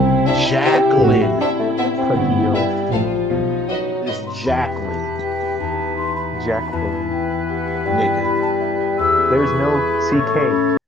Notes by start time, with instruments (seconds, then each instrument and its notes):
Already playing: double bass section C2, cello section C2, harp C3, bassoon C4, viola section E4
0.09 harp C4
0.27 bassoon D4, harp E4, violin section E4 C5 E5
0.46 bassoon E4, harp G4
0.65 harp E4, violin section E4 C5 E5, bassoon G4
0.84 harp C4
1.03 double bass section A1, harp A2, cello section A2, viola section F#4, bassoon F#4
1.22 harp C4, bassoon E4
1.41 bassoon D4, harp E4, violin section E4 C5 E5, viola section E4
1.60 bassoon A3, harp A4
1.78 bassoon B3, harp E4, violin section E4 C5 E5
1.98 harp C4, bassoon C4
2.16 double bass section G1, harp G2, cello section G2, bassoon B3
2.35 harp B3
2.54 bassoon G3, harp E4, violin section E4 B4 E5
2.73 harp B4
2.91 double bass section A1, cello section A2, harp A2, bassoon F3, viola section F4, violin section A4 C5 F5
3.11 harp F4 A4
3.30 double bass section B1, harp B2, cello section B2, bassoon F3, viola section D#4
3.50 harp B3
3.69 bassoon F#3, harp D#4, violin section F#4 B4 D#5
3.88 harp F#4
4.07 harp D#4, violin section F#4 B4 D#5
4.26 harp B3, flute C6
4.46 harp E2, bassoon E3, clarinet G4, oboe B4, flute B5
4.65 harp B3, flute G5
4.84 harp E4, flute A5
5.03 harp B4
5.21 harp G4, flute G5
5.42 harp B3
5.59 harp E2, clarinet D#4, flute A5
5.79 harp B3
5.96 harp D#4, flute C6
6.16 harp B4, flute B5
6.35 harp F#4, flute F#5
6.53 harp B3, flute B5
6.72 harp E2, bassoon E3, clarinet E4, oboe B4, flute A5
6.92 harp B3
7.11 harp E4, flute G5
7.30 harp B4
7.49 harp G4, flute F#5
7.67 harp B3
7.86 harp G2, bassoon G3, flute G5
8.05 harp B3
8.23 harp E4, flute B5
8.42 harp B4, flute A5
8.61 harp G4, flute E5
8.80 harp B3
8.99 harp E2, bassoon E3, clarinet G#4, oboe B4, flute E6
9.18 harp B3
9.37 harp E4, flute C#6
9.56 harp B4
9.75 harp G#4, flute B5
9.93 harp B3
10.12 harp A2, bassoon A3, clarinet A4, oboe C#5, flute C#6
10.32 harp C#4
10.50 harp E4, flute B5
10.69 harp C#5